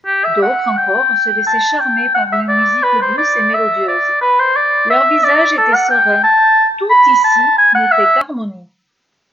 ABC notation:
X:1
M:4/4
L:1/16
Q:1/4=87
K:G
V:1 name="Oboe"
G e f2 g4 a2 g2 f e d2 | B c d2 e2 d2 B c d2 e2 d2 | A f g2 a3 z b2 a2 _a f e2 |]